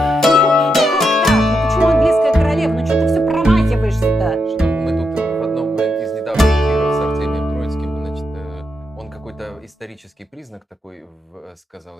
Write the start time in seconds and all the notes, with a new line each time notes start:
Already playing: D3 D4 F#5
0.23 B3 C#4 G4 B4 E5
0.75 B3 D4 G4 B4 D5
1.00 A3 C#5
1.25 A1 A3 D5
1.80 E4 A4 E5
2.33 E2 E3
2.89 E4 A4 C#5
3.45 A1 A3
4.02 E4 A4 C#5
4.59 E2 E3
5.16 E4 A4 C#5
5.78 E4 A4 C#5
6.34 D3 A3
6.39 D2 A3 D4 F#4 A4 D5